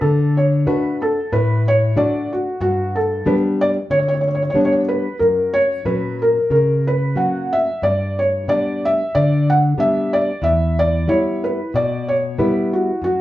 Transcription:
0.01 nylon-string guitar D3, felt piano A4
0.37 felt piano C#5
0.66 nylon-string guitar A3 D4 F#4, felt piano B4
1.02 felt piano A4
1.32 nylon-string guitar A2, felt piano B4
1.68 felt piano C#5
1.96 nylon-string guitar A3 D4 F#4, felt piano D5
2.33 felt piano F#4
2.61 nylon-string guitar G2, felt piano F#4
2.95 felt piano A4
3.26 nylon-string guitar G3 B3 D4, felt piano B4
3.61 felt piano D5
3.90 nylon-string guitar D3, felt piano C#5
3.99 felt piano C#5
4.08 felt piano C#5
4.14 felt piano C#5
4.21 felt piano C#5
4.28 felt piano C#5
4.35 felt piano C#5
4.43 felt piano C#5
4.50 felt piano C#5
4.54 nylon-string guitar G3 B3 D4, felt piano C#5
4.65 felt piano C#5
4.72 felt piano C#5
4.89 felt piano B4
5.19 nylon-string guitar F#2, felt piano A#4
5.54 felt piano C#5
5.85 nylon-string guitar A#2 F#3 C#4, felt piano B4
6.22 felt piano A#4
6.50 nylon-string guitar C#3, felt piano A#4
6.87 felt piano B4
7.15 nylon-string guitar F#3 A#3 C#4, felt piano F#5
7.53 felt piano E5
7.82 nylon-string guitar G2, felt piano D5
8.19 felt piano C#5
8.48 nylon-string guitar G3 B3 D4, felt piano D5
8.85 felt piano E5
9.15 nylon-string guitar D3, felt piano D5
9.50 felt piano F#5
9.78 nylon-string guitar G3 B3 D4, felt piano E5
10.13 felt piano D5
10.42 nylon-string guitar E2, felt piano E5
10.79 felt piano D5
11.07 nylon-string guitar G3 B3 E4, felt piano C#5
11.44 felt piano B4
11.74 nylon-string guitar B2, felt piano D5
12.08 felt piano C#5
12.38 nylon-string guitar G3 B3 E4, felt piano B4
12.73 felt piano F#4
13.02 nylon-string guitar F#2, felt piano F#4

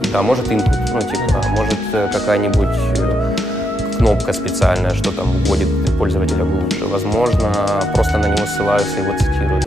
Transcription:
Already playing: ambient pad G#3 B3 F#4 A#4, tine electric piano B3 D#4 F#4 A#4
0.04 snare, closed hi-hat
0.45 soft synth lead F#5, muted fingered electric bass stroke, closed hi-hat
0.59 closed hi-hat
0.66 fingered electric bass B1, kick
0.73 closed hi-hat
0.87 closed hi-hat
1.01 closed hi-hat
1.10 soft synth lead A#5
1.15 closed hi-hat
1.29 fingered electric bass G#1, soft synth lead G#5, kick, closed hi-hat
1.43 closed hi-hat
1.56 closed hi-hat
1.70 snare, closed hi-hat
1.93 soft synth lead F#5
2.10 tine electric piano B3 D#4 F#4 A#4, soft synth lead D#5, open hi-hat
2.52 fingered electric bass A#1, ambient pad A#3 C#4, tine electric piano C#4 E4 G#4 A#4, soft synth lead E5, kick, closed hi-hat
2.77 soft synth lead C#5
2.94 tine electric piano C#4 E4 G#4 A#4, closed hi-hat
2.98 soft synth lead D#5
3.18 soft synth lead E5
3.38 snare, closed hi-hat
3.79 muted fingered electric bass stroke, closed hi-hat
3.92 closed hi-hat
4.00 fingered electric bass A#1, kick
4.06 closed hi-hat
4.20 closed hi-hat
4.34 closed hi-hat
4.48 closed hi-hat
4.62 fingered electric bass G#1, kick, closed hi-hat
4.76 closed hi-hat
4.90 closed hi-hat
5.04 snare, closed hi-hat
5.25 fingered electric bass B1
5.44 fingered electric bass D2, tine electric piano C#4 E4 G#4 A#4, open hi-hat
5.85 fingered electric bass D#2, ambient pad D#3 F#4, tine electric piano C#4 D#4 F#4 A#4, kick, closed hi-hat
6.27 tine electric piano C#4 D#4 F#4 A#4, closed hi-hat
6.71 snare, closed hi-hat
7.12 soft synth lead D#5, muted fingered electric bass stroke, closed hi-hat
7.26 closed hi-hat
7.33 fingered electric bass F#2, kick
7.40 closed hi-hat
7.54 closed hi-hat
7.67 closed hi-hat
7.76 soft synth lead F#5
7.81 closed hi-hat
7.95 fingered electric bass D#2, soft synth lead F#5, kick, closed hi-hat
8.09 closed hi-hat
8.23 closed hi-hat
8.37 snare, closed hi-hat
8.77 tine electric piano C#4 D#4 F#4 A#4, soft synth lead G#5, open hi-hat
9.19 fingered electric bass C#2, ambient pad C#3 E3 B3 D#5, tine electric piano D#4 E4 F#4 B4, kick, closed hi-hat
9.60 tine electric piano D#4

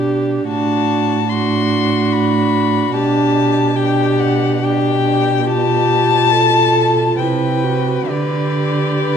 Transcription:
Already playing: cello B2, viola D4, violin G4
0.48 cello A2, viola D4, violin F#4 A5
1.29 viola D4, violin F#4 C6
2.13 violin B5
2.94 cello B2, viola D4, violin G4 A5
3.76 viola D4, violin G4 G5
4.20 violin F#5
4.62 viola D4, violin G4 G5
5.05 viola D4
5.47 viola F4, violin G4 A5
6.31 violin A4
7.18 cello C3, viola E4, violin B4 G5
7.63 viola F#4
8.10 cello D3, viola G4, violin B4 D5
9.02 violin B4

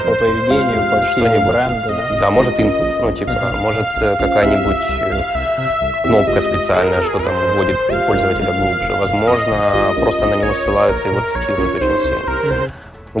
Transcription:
Already playing: analog synth lead C5
0.04 analog synth bass F2
0.27 analog synth bass F1
0.50 analog synth bass F1, fm electric piano G#3 F4 G4, analog synth lead F5
0.73 analog synth bass F1, fm electric piano G#3 F4 G4
0.96 analog synth bass F1
1.20 analog synth bass F1
1.43 analog synth bass F1
1.66 analog synth bass F1
1.82 analog synth lead F5
1.89 analog synth bass F2, analog synth lead D#5
2.12 analog synth bass F1
2.35 analog synth bass G#1, fm electric piano G#3 F4 G4, analog synth lead D#5
2.58 analog synth bass A#1, fm electric piano C#4 F4 A#4, analog synth lead D#5
2.81 analog synth bass A#1
3.04 analog synth bass A#1
3.27 analog synth bass A#1, analog synth lead F5
3.51 analog synth bass A#1
3.74 analog synth bass A#2
3.97 analog synth bass A#1
4.20 analog synth bass A#1, fm electric piano C#4 F4 C5, analog synth lead F5
4.43 analog synth bass C2, fm electric piano C4 E4 G4, analog synth lead E5
4.66 analog synth bass C2
4.89 analog synth bass C2
5.12 analog synth bass C2, analog synth lead F5
5.35 analog synth bass C2, analog synth lead E5
5.58 analog synth bass C3, analog synth lead E5
5.81 analog synth bass C2
6.04 analog synth bass E2, fm electric piano C4 E4 G4, analog synth lead E5
6.27 analog synth bass F1, fm electric piano G#3 F4 G4, analog synth lead D#5
6.50 analog synth bass F1
6.74 analog synth bass F1, analog synth lead A#4
6.97 analog synth bass F1
7.19 analog synth bass F1, analog synth lead C5
7.43 analog synth bass F2
7.66 analog synth bass F1
7.89 analog synth bass F1, fm electric piano G#3 F4 G4, analog synth lead F5
8.12 analog synth bass F1, fm electric piano G#3 F4 A#4
8.35 analog synth bass F1
8.58 analog synth bass F1
8.81 analog synth bass F1
9.04 analog synth bass F1
9.27 analog synth bass F2, analog synth lead D#5
9.51 analog synth bass F1
9.73 analog synth bass G#1, fm electric piano G#3 F4 G4, analog synth lead D#5
9.96 analog synth bass A#1, fm electric piano C#4 F4 A#4, analog synth lead D#5
10.20 analog synth bass A#1
10.43 analog synth bass A#1, analog synth lead C#5
10.66 analog synth bass A#1
10.89 analog synth bass A#1, analog synth lead A#4
11.12 analog synth bass A#2
11.35 analog synth bass A#1, analog synth lead C#5
11.58 analog synth bass A#1, fm electric piano C#4 F4 A#4
11.81 analog synth bass C2, fm electric piano D#4 G4 C5, analog synth lead C5
12.04 analog synth bass C2
12.27 analog synth bass C2, analog synth lead A#4
12.50 analog synth bass C2, analog synth lead C5

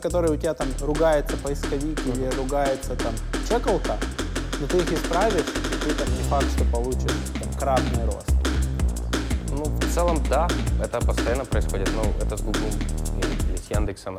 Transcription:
0.02 closed hi-hat
0.10 detuned saw bass A#1, closed hi-hat
0.27 closed hi-hat
0.44 closed hi-hat
0.61 detuned saw bass D#1, snare, closed hi-hat
0.71 closed hi-hat
0.78 closed hi-hat
0.95 snare, closed hi-hat
1.13 closed hi-hat
1.29 detuned saw bass A#1, snare, closed hi-hat
1.39 closed hi-hat
1.46 detuned saw bass D#1, closed hi-hat
1.64 snare, closed hi-hat
1.81 closed hi-hat
1.98 detuned saw bass D#1, snare, closed hi-hat
2.07 closed hi-hat
2.15 closed hi-hat
2.32 snare, closed hi-hat
2.49 closed hi-hat
2.66 snare, closed hi-hat
2.75 closed hi-hat
2.83 detuned saw bass D#1, closed hi-hat
3.00 snare, closed hi-hat
3.17 closed hi-hat
3.34 detuned saw bass F1, snare, closed hi-hat
3.43 closed hi-hat
3.51 snare, closed hi-hat
3.68 snare, closed hi-hat
3.85 snare, closed hi-hat
4.02 detuned saw bass C2, snare, closed hi-hat
4.11 closed hi-hat
4.19 detuned saw bass F1, snare, closed hi-hat
4.36 snare, closed hi-hat
4.53 snare, closed hi-hat
4.70 detuned saw bass F1, snare, closed hi-hat
4.80 snare, closed hi-hat
4.87 snare, closed hi-hat
4.97 snare
5.04 snare, closed hi-hat
5.14 snare
5.22 snare, closed hi-hat
5.31 snare
5.39 snare, closed hi-hat
5.48 snare, closed hi-hat
5.56 detuned saw bass F1, snare, closed hi-hat
5.65 snare
5.73 snare, closed hi-hat
5.82 snare
5.90 snare, closed hi-hat
5.99 snare, closed hi-hat
6.07 detuned saw bass C2, kick, closed hi-hat, crash
6.16 closed hi-hat, cabasa
6.24 closed hi-hat, cabasa
6.41 snare, closed hi-hat
6.58 kick, snare, closed hi-hat, cabasa
6.75 detuned saw bass G1, closed hi-hat
6.84 closed hi-hat
6.92 detuned saw bass C2, closed hi-hat, cabasa
7.09 snare, closed hi-hat
7.26 closed hi-hat, cabasa
7.35 snare
7.43 detuned saw bass C2, closed hi-hat
7.52 closed hi-hat, cabasa
7.60 closed hi-hat, cabasa
7.77 snare, closed hi-hat
7.86 snare
7.94 kick, closed hi-hat, cabasa
8.11 closed hi-hat
8.20 closed hi-hat
8.28 detuned saw bass C2, kick, closed hi-hat, cabasa
8.45 snare, closed hi-hat
8.55 kick, snare
8.62 closed hi-hat, cabasa
8.79 detuned saw bass A#1, kick, closed hi-hat
8.89 closed hi-hat, cabasa
8.97 closed hi-hat, cabasa
9.14 snare, closed hi-hat
9.31 kick, snare, closed hi-hat, cabasa
9.48 detuned saw bass F1, closed hi-hat
9.57 closed hi-hat
9.65 detuned saw bass A#1, closed hi-hat, cabasa
9.82 snare, closed hi-hat
9.99 closed hi-hat, cabasa
10.08 snare
10.16 detuned saw bass A#1, closed hi-hat
10.25 snare, closed hi-hat, cabasa
10.33 closed hi-hat, cabasa
10.50 snare, closed hi-hat
10.59 snare
10.67 kick, closed hi-hat, cabasa
10.84 closed hi-hat
10.93 closed hi-hat
11.01 detuned saw bass A#1, kick, closed hi-hat, cabasa
11.10 cabasa
11.18 snare, closed hi-hat
11.27 kick, snare
11.35 closed hi-hat, cabasa
11.44 closed hi-hat
11.52 detuned saw bass D#1, kick, closed hi-hat
11.61 closed hi-hat, cabasa
11.69 closed hi-hat, cabasa
11.86 snare, closed hi-hat
12.03 kick, snare, closed hi-hat, cabasa
12.20 detuned saw bass A#1, closed hi-hat
12.30 closed hi-hat
12.37 detuned saw bass D#1, closed hi-hat, cabasa
12.55 snare, closed hi-hat
12.72 closed hi-hat, cabasa
12.81 snare
12.89 detuned saw bass D#1, closed hi-hat
12.98 closed hi-hat, cabasa
13.06 closed hi-hat, cabasa
13.23 snare, closed hi-hat
13.32 snare
13.40 kick, closed hi-hat, cabasa
13.57 closed hi-hat
13.66 closed hi-hat
13.74 detuned saw bass D#1, kick, closed hi-hat, cabasa

